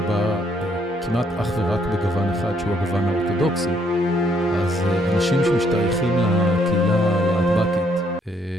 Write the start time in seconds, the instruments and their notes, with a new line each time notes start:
Already playing: synth drone F2 F3, shakuhachi G#4
0.44 shakuhachi A4
0.56 shakuhachi A#4
1.06 shakuhachi G#4
4.07 shakuhachi G#4
4.66 shakuhachi A#4
5.46 synth bell F4
5.87 shakuhachi B4
6.00 shakuhachi C5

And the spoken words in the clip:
באה אה, כמעט אך ורק בגוון אחד, שהוא הגוון האורתודוקסי, אז אנשים שמשתייכים לקהילה הלהטב"קית